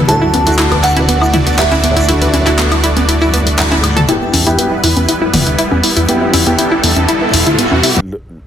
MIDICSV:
0, 0, Header, 1, 8, 480
1, 0, Start_track
1, 0, Key_signature, 1, "minor"
1, 0, Tempo, 500000
1, 83, Time_signature, 4, 2, 24, 8
1, 7689, End_track
2, 0, Start_track
2, 0, Title_t, "Synth bell"
2, 0, Program_c, 0, 98
2, 82, Note_on_c, 0, 81, 92
2, 710, Note_off_c, 0, 81, 0
2, 803, Note_on_c, 0, 78, 89
2, 1431, Note_off_c, 0, 78, 0
2, 1523, Note_on_c, 0, 76, 85
2, 2391, Note_off_c, 0, 76, 0
2, 7689, End_track
3, 0, Start_track
3, 0, Title_t, "Supersaw synth"
3, 0, Program_c, 1, 81
3, 83, Note_on_c, 1, 57, 81
3, 83, Note_on_c, 1, 62, 72
3, 83, Note_on_c, 1, 66, 74
3, 83, Note_on_c, 1, 74, 89
3, 3884, Note_off_c, 1, 66, 0
3, 3885, Note_off_c, 1, 57, 0
3, 3885, Note_off_c, 1, 62, 0
3, 3885, Note_off_c, 1, 74, 0
3, 3923, Note_on_c, 1, 55, 81
3, 3923, Note_on_c, 1, 59, 76
3, 3923, Note_on_c, 1, 64, 74
3, 3923, Note_on_c, 1, 71, 90
3, 5824, Note_off_c, 1, 71, 0
3, 5842, Note_on_c, 1, 69, 92
3, 7689, Note_off_c, 1, 55, 0
3, 7689, Note_off_c, 1, 59, 0
3, 7689, Note_off_c, 1, 64, 0
3, 7689, Note_off_c, 1, 69, 0
3, 7689, End_track
4, 0, Start_track
4, 0, Title_t, "Synth pluck"
4, 0, Program_c, 2, 84
4, 81, Note_on_c, 2, 64, 82
4, 131, Note_off_c, 2, 64, 0
4, 207, Note_on_c, 2, 64, 93
4, 234, Note_off_c, 2, 64, 0
4, 322, Note_on_c, 2, 59, 71
4, 395, Note_off_c, 2, 59, 0
4, 447, Note_on_c, 2, 64, 78
4, 492, Note_off_c, 2, 64, 0
4, 562, Note_on_c, 2, 64, 99
4, 591, Note_off_c, 2, 64, 0
4, 686, Note_on_c, 2, 59, 72
4, 754, Note_off_c, 2, 59, 0
4, 802, Note_on_c, 2, 64, 72
4, 851, Note_off_c, 2, 64, 0
4, 927, Note_on_c, 2, 64, 99
4, 954, Note_off_c, 2, 64, 0
4, 1042, Note_on_c, 2, 59, 78
4, 1115, Note_off_c, 2, 59, 0
4, 1167, Note_on_c, 2, 64, 73
4, 1212, Note_off_c, 2, 64, 0
4, 1282, Note_on_c, 2, 64, 99
4, 1312, Note_off_c, 2, 64, 0
4, 1407, Note_on_c, 2, 59, 76
4, 1475, Note_off_c, 2, 59, 0
4, 1522, Note_on_c, 2, 64, 80
4, 1571, Note_off_c, 2, 64, 0
4, 1646, Note_on_c, 2, 64, 99
4, 1674, Note_off_c, 2, 64, 0
4, 1762, Note_on_c, 2, 59, 73
4, 1835, Note_off_c, 2, 59, 0
4, 1886, Note_on_c, 2, 64, 76
4, 1932, Note_off_c, 2, 64, 0
4, 2001, Note_on_c, 2, 64, 95
4, 2031, Note_off_c, 2, 64, 0
4, 2126, Note_on_c, 2, 59, 75
4, 2194, Note_off_c, 2, 59, 0
4, 2241, Note_on_c, 2, 64, 69
4, 2290, Note_off_c, 2, 64, 0
4, 2366, Note_on_c, 2, 64, 101
4, 2394, Note_off_c, 2, 64, 0
4, 2482, Note_on_c, 2, 59, 80
4, 2555, Note_off_c, 2, 59, 0
4, 2607, Note_on_c, 2, 64, 73
4, 2652, Note_off_c, 2, 64, 0
4, 2722, Note_on_c, 2, 64, 95
4, 2751, Note_off_c, 2, 64, 0
4, 2847, Note_on_c, 2, 59, 77
4, 2914, Note_off_c, 2, 59, 0
4, 2962, Note_on_c, 2, 64, 79
4, 3011, Note_off_c, 2, 64, 0
4, 3086, Note_on_c, 2, 64, 99
4, 3114, Note_off_c, 2, 64, 0
4, 3202, Note_on_c, 2, 59, 75
4, 3231, Note_off_c, 2, 59, 0
4, 3442, Note_on_c, 2, 64, 79
4, 3515, Note_off_c, 2, 64, 0
4, 3567, Note_on_c, 2, 64, 98
4, 3612, Note_off_c, 2, 64, 0
4, 3807, Note_on_c, 2, 69, 100
4, 3834, Note_off_c, 2, 69, 0
4, 3922, Note_on_c, 2, 64, 99
4, 3952, Note_off_c, 2, 64, 0
4, 4048, Note_on_c, 2, 59, 74
4, 4115, Note_off_c, 2, 59, 0
4, 4163, Note_on_c, 2, 64, 72
4, 4212, Note_off_c, 2, 64, 0
4, 4288, Note_on_c, 2, 64, 102
4, 4315, Note_off_c, 2, 64, 0
4, 4403, Note_on_c, 2, 59, 84
4, 4476, Note_off_c, 2, 59, 0
4, 4528, Note_on_c, 2, 64, 77
4, 4572, Note_off_c, 2, 64, 0
4, 4643, Note_on_c, 2, 64, 96
4, 4672, Note_off_c, 2, 64, 0
4, 4767, Note_on_c, 2, 59, 78
4, 4835, Note_off_c, 2, 59, 0
4, 4882, Note_on_c, 2, 64, 80
4, 4931, Note_off_c, 2, 64, 0
4, 5007, Note_on_c, 2, 64, 101
4, 5034, Note_off_c, 2, 64, 0
4, 5123, Note_on_c, 2, 59, 78
4, 5196, Note_off_c, 2, 59, 0
4, 5247, Note_on_c, 2, 64, 76
4, 5292, Note_off_c, 2, 64, 0
4, 5362, Note_on_c, 2, 64, 100
4, 5392, Note_off_c, 2, 64, 0
4, 5487, Note_on_c, 2, 59, 74
4, 5555, Note_off_c, 2, 59, 0
4, 5603, Note_on_c, 2, 64, 72
4, 5652, Note_off_c, 2, 64, 0
4, 5727, Note_on_c, 2, 64, 100
4, 5754, Note_off_c, 2, 64, 0
4, 5842, Note_on_c, 2, 59, 81
4, 5915, Note_off_c, 2, 59, 0
4, 5966, Note_on_c, 2, 64, 73
4, 6012, Note_off_c, 2, 64, 0
4, 6082, Note_on_c, 2, 64, 97
4, 6112, Note_off_c, 2, 64, 0
4, 6207, Note_on_c, 2, 59, 79
4, 6275, Note_off_c, 2, 59, 0
4, 6322, Note_on_c, 2, 64, 82
4, 6371, Note_off_c, 2, 64, 0
4, 6447, Note_on_c, 2, 64, 103
4, 6474, Note_off_c, 2, 64, 0
4, 6562, Note_on_c, 2, 59, 73
4, 6635, Note_off_c, 2, 59, 0
4, 6687, Note_on_c, 2, 64, 77
4, 6732, Note_off_c, 2, 64, 0
4, 6803, Note_on_c, 2, 64, 102
4, 6832, Note_off_c, 2, 64, 0
4, 6927, Note_on_c, 2, 59, 75
4, 6994, Note_off_c, 2, 59, 0
4, 7042, Note_on_c, 2, 64, 74
4, 7091, Note_off_c, 2, 64, 0
4, 7167, Note_on_c, 2, 64, 105
4, 7194, Note_off_c, 2, 64, 0
4, 7282, Note_on_c, 2, 59, 83
4, 7355, Note_off_c, 2, 59, 0
4, 7406, Note_on_c, 2, 64, 73
4, 7452, Note_off_c, 2, 64, 0
4, 7522, Note_on_c, 2, 64, 97
4, 7551, Note_off_c, 2, 64, 0
4, 7647, Note_on_c, 2, 59, 79
4, 7689, Note_off_c, 2, 59, 0
4, 7689, End_track
5, 0, Start_track
5, 0, Title_t, "Grand piano"
5, 0, Program_c, 3, 0
5, 82, Note_on_c, 3, 57, 69
5, 83, Note_on_c, 3, 62, 61
5, 83, Note_on_c, 3, 66, 75
5, 418, Note_off_c, 3, 57, 0
5, 418, Note_off_c, 3, 62, 0
5, 418, Note_off_c, 3, 66, 0
5, 447, Note_on_c, 3, 57, 86
5, 447, Note_on_c, 3, 62, 78
5, 447, Note_on_c, 3, 66, 94
5, 642, Note_off_c, 3, 57, 0
5, 642, Note_off_c, 3, 62, 0
5, 642, Note_off_c, 3, 66, 0
5, 2003, Note_on_c, 3, 57, 69
5, 2003, Note_on_c, 3, 62, 61
5, 2003, Note_on_c, 3, 66, 75
5, 2338, Note_off_c, 3, 57, 0
5, 2338, Note_off_c, 3, 62, 0
5, 2338, Note_off_c, 3, 66, 0
5, 2367, Note_on_c, 3, 57, 88
5, 2367, Note_on_c, 3, 62, 80
5, 2367, Note_on_c, 3, 66, 97
5, 2562, Note_off_c, 3, 57, 0
5, 2562, Note_off_c, 3, 62, 0
5, 2562, Note_off_c, 3, 66, 0
5, 3922, Note_on_c, 3, 59, 67
5, 3923, Note_on_c, 3, 64, 65
5, 3923, Note_on_c, 3, 67, 76
5, 4257, Note_off_c, 3, 59, 0
5, 4258, Note_off_c, 3, 64, 0
5, 4258, Note_off_c, 3, 67, 0
5, 4287, Note_on_c, 3, 59, 85
5, 4288, Note_on_c, 3, 64, 79
5, 4288, Note_on_c, 3, 67, 95
5, 4482, Note_off_c, 3, 59, 0
5, 4482, Note_off_c, 3, 64, 0
5, 4482, Note_off_c, 3, 67, 0
5, 5843, Note_on_c, 3, 59, 71
5, 5843, Note_on_c, 3, 64, 63
5, 5843, Note_on_c, 3, 67, 77
5, 6178, Note_off_c, 3, 59, 0
5, 6178, Note_off_c, 3, 64, 0
5, 6178, Note_off_c, 3, 67, 0
5, 6208, Note_on_c, 3, 59, 87
5, 6208, Note_on_c, 3, 64, 83
5, 6208, Note_on_c, 3, 67, 99
5, 6402, Note_off_c, 3, 59, 0
5, 6402, Note_off_c, 3, 64, 0
5, 6402, Note_off_c, 3, 67, 0
5, 7689, End_track
6, 0, Start_track
6, 0, Title_t, "Analog synth bass"
6, 0, Program_c, 4, 38
6, 83, Note_on_c, 4, 38, 86
6, 3900, Note_off_c, 4, 38, 0
6, 4162, Note_on_c, 4, 40, 93
6, 4266, Note_off_c, 4, 40, 0
6, 4288, Note_on_c, 4, 40, 78
6, 4383, Note_off_c, 4, 40, 0
6, 4643, Note_on_c, 4, 40, 90
6, 4746, Note_off_c, 4, 40, 0
6, 4768, Note_on_c, 4, 40, 79
6, 4863, Note_off_c, 4, 40, 0
6, 5123, Note_on_c, 4, 28, 94
6, 5226, Note_off_c, 4, 28, 0
6, 5248, Note_on_c, 4, 38, 81
6, 5343, Note_off_c, 4, 38, 0
6, 5489, Note_on_c, 4, 40, 77
6, 5584, Note_off_c, 4, 40, 0
6, 5727, Note_on_c, 4, 40, 80
6, 5823, Note_off_c, 4, 40, 0
6, 6083, Note_on_c, 4, 40, 92
6, 6186, Note_off_c, 4, 40, 0
6, 6208, Note_on_c, 4, 40, 82
6, 6303, Note_off_c, 4, 40, 0
6, 6563, Note_on_c, 4, 40, 88
6, 6667, Note_off_c, 4, 40, 0
6, 6688, Note_on_c, 4, 40, 81
6, 6783, Note_off_c, 4, 40, 0
6, 7044, Note_on_c, 4, 28, 92
6, 7147, Note_off_c, 4, 28, 0
6, 7169, Note_on_c, 4, 38, 84
6, 7264, Note_off_c, 4, 38, 0
6, 7408, Note_on_c, 4, 40, 77
6, 7503, Note_off_c, 4, 40, 0
6, 7648, Note_on_c, 4, 40, 81
6, 7689, Note_off_c, 4, 40, 0
6, 7689, End_track
7, 0, Start_track
7, 0, Title_t, "Riser"
7, 0, Program_c, 5, 103
7, 3923, Note_on_c, 5, 60, 76
7, 7689, Note_off_c, 5, 60, 0
7, 7689, End_track
8, 0, Start_track
8, 0, Title_t, "Drums"
8, 83, Note_on_c, 9, 42, 74
8, 179, Note_off_c, 9, 42, 0
8, 322, Note_on_c, 9, 63, 86
8, 323, Note_on_c, 9, 42, 76
8, 418, Note_off_c, 9, 63, 0
8, 419, Note_off_c, 9, 42, 0
8, 448, Note_on_c, 9, 42, 48
8, 544, Note_off_c, 9, 42, 0
8, 563, Note_on_c, 9, 42, 71
8, 564, Note_on_c, 9, 39, 108
8, 659, Note_off_c, 9, 42, 0
8, 660, Note_off_c, 9, 39, 0
8, 687, Note_on_c, 9, 76, 61
8, 688, Note_on_c, 9, 42, 35
8, 783, Note_off_c, 9, 76, 0
8, 784, Note_off_c, 9, 42, 0
8, 803, Note_on_c, 9, 39, 33
8, 803, Note_on_c, 9, 42, 74
8, 899, Note_off_c, 9, 39, 0
8, 899, Note_off_c, 9, 42, 0
8, 927, Note_on_c, 9, 42, 52
8, 927, Note_on_c, 9, 63, 59
8, 1023, Note_off_c, 9, 42, 0
8, 1023, Note_off_c, 9, 63, 0
8, 1043, Note_on_c, 9, 42, 71
8, 1139, Note_off_c, 9, 42, 0
8, 1167, Note_on_c, 9, 76, 60
8, 1263, Note_off_c, 9, 76, 0
8, 1282, Note_on_c, 9, 42, 75
8, 1282, Note_on_c, 9, 47, 82
8, 1378, Note_off_c, 9, 42, 0
8, 1378, Note_off_c, 9, 47, 0
8, 1408, Note_on_c, 9, 42, 50
8, 1504, Note_off_c, 9, 42, 0
8, 1523, Note_on_c, 9, 42, 76
8, 1524, Note_on_c, 9, 39, 103
8, 1619, Note_off_c, 9, 42, 0
8, 1620, Note_off_c, 9, 39, 0
8, 1647, Note_on_c, 9, 63, 85
8, 1648, Note_on_c, 9, 42, 34
8, 1743, Note_off_c, 9, 63, 0
8, 1744, Note_off_c, 9, 42, 0
8, 1763, Note_on_c, 9, 42, 78
8, 1859, Note_off_c, 9, 42, 0
8, 1888, Note_on_c, 9, 42, 47
8, 1984, Note_off_c, 9, 42, 0
8, 2003, Note_on_c, 9, 42, 73
8, 2099, Note_off_c, 9, 42, 0
8, 2127, Note_on_c, 9, 42, 36
8, 2223, Note_off_c, 9, 42, 0
8, 2242, Note_on_c, 9, 63, 88
8, 2243, Note_on_c, 9, 42, 74
8, 2338, Note_off_c, 9, 63, 0
8, 2339, Note_off_c, 9, 42, 0
8, 2368, Note_on_c, 9, 42, 50
8, 2369, Note_on_c, 9, 39, 35
8, 2464, Note_off_c, 9, 42, 0
8, 2465, Note_off_c, 9, 39, 0
8, 2483, Note_on_c, 9, 42, 75
8, 2484, Note_on_c, 9, 39, 106
8, 2579, Note_off_c, 9, 42, 0
8, 2580, Note_off_c, 9, 39, 0
8, 2607, Note_on_c, 9, 76, 62
8, 2608, Note_on_c, 9, 42, 36
8, 2703, Note_off_c, 9, 76, 0
8, 2704, Note_off_c, 9, 42, 0
8, 2723, Note_on_c, 9, 42, 80
8, 2819, Note_off_c, 9, 42, 0
8, 2848, Note_on_c, 9, 42, 53
8, 2848, Note_on_c, 9, 63, 61
8, 2944, Note_off_c, 9, 42, 0
8, 2944, Note_off_c, 9, 63, 0
8, 2963, Note_on_c, 9, 42, 73
8, 3059, Note_off_c, 9, 42, 0
8, 3203, Note_on_c, 9, 42, 80
8, 3299, Note_off_c, 9, 42, 0
8, 3329, Note_on_c, 9, 42, 51
8, 3425, Note_off_c, 9, 42, 0
8, 3443, Note_on_c, 9, 42, 76
8, 3444, Note_on_c, 9, 39, 109
8, 3539, Note_off_c, 9, 42, 0
8, 3540, Note_off_c, 9, 39, 0
8, 3567, Note_on_c, 9, 63, 90
8, 3568, Note_on_c, 9, 42, 34
8, 3663, Note_off_c, 9, 63, 0
8, 3664, Note_off_c, 9, 42, 0
8, 3681, Note_on_c, 9, 76, 61
8, 3683, Note_on_c, 9, 42, 75
8, 3777, Note_off_c, 9, 76, 0
8, 3779, Note_off_c, 9, 42, 0
8, 3807, Note_on_c, 9, 47, 63
8, 3808, Note_on_c, 9, 42, 49
8, 3903, Note_off_c, 9, 47, 0
8, 3904, Note_off_c, 9, 42, 0
8, 3923, Note_on_c, 9, 42, 78
8, 4019, Note_off_c, 9, 42, 0
8, 4162, Note_on_c, 9, 63, 88
8, 4163, Note_on_c, 9, 46, 99
8, 4258, Note_off_c, 9, 63, 0
8, 4259, Note_off_c, 9, 46, 0
8, 4287, Note_on_c, 9, 42, 52
8, 4383, Note_off_c, 9, 42, 0
8, 4403, Note_on_c, 9, 42, 77
8, 4499, Note_off_c, 9, 42, 0
8, 4643, Note_on_c, 9, 46, 101
8, 4739, Note_off_c, 9, 46, 0
8, 4766, Note_on_c, 9, 63, 65
8, 4768, Note_on_c, 9, 42, 52
8, 4862, Note_off_c, 9, 63, 0
8, 4864, Note_off_c, 9, 42, 0
8, 4882, Note_on_c, 9, 42, 75
8, 4978, Note_off_c, 9, 42, 0
8, 5122, Note_on_c, 9, 46, 103
8, 5122, Note_on_c, 9, 47, 90
8, 5218, Note_off_c, 9, 46, 0
8, 5218, Note_off_c, 9, 47, 0
8, 5247, Note_on_c, 9, 42, 52
8, 5343, Note_off_c, 9, 42, 0
8, 5362, Note_on_c, 9, 42, 75
8, 5458, Note_off_c, 9, 42, 0
8, 5487, Note_on_c, 9, 63, 89
8, 5583, Note_off_c, 9, 63, 0
8, 5602, Note_on_c, 9, 46, 101
8, 5698, Note_off_c, 9, 46, 0
8, 5727, Note_on_c, 9, 42, 52
8, 5823, Note_off_c, 9, 42, 0
8, 5842, Note_on_c, 9, 42, 75
8, 5938, Note_off_c, 9, 42, 0
8, 6082, Note_on_c, 9, 46, 107
8, 6082, Note_on_c, 9, 63, 89
8, 6178, Note_off_c, 9, 46, 0
8, 6178, Note_off_c, 9, 63, 0
8, 6207, Note_on_c, 9, 42, 53
8, 6303, Note_off_c, 9, 42, 0
8, 6322, Note_on_c, 9, 42, 75
8, 6418, Note_off_c, 9, 42, 0
8, 6562, Note_on_c, 9, 46, 106
8, 6658, Note_off_c, 9, 46, 0
8, 6687, Note_on_c, 9, 42, 51
8, 6687, Note_on_c, 9, 63, 64
8, 6783, Note_off_c, 9, 42, 0
8, 6783, Note_off_c, 9, 63, 0
8, 6802, Note_on_c, 9, 42, 72
8, 6898, Note_off_c, 9, 42, 0
8, 7042, Note_on_c, 9, 46, 109
8, 7138, Note_off_c, 9, 46, 0
8, 7167, Note_on_c, 9, 42, 50
8, 7263, Note_off_c, 9, 42, 0
8, 7282, Note_on_c, 9, 42, 76
8, 7378, Note_off_c, 9, 42, 0
8, 7408, Note_on_c, 9, 63, 89
8, 7504, Note_off_c, 9, 63, 0
8, 7522, Note_on_c, 9, 46, 103
8, 7618, Note_off_c, 9, 46, 0
8, 7647, Note_on_c, 9, 42, 51
8, 7648, Note_on_c, 9, 47, 76
8, 7689, Note_off_c, 9, 42, 0
8, 7689, Note_off_c, 9, 47, 0
8, 7689, End_track
0, 0, End_of_file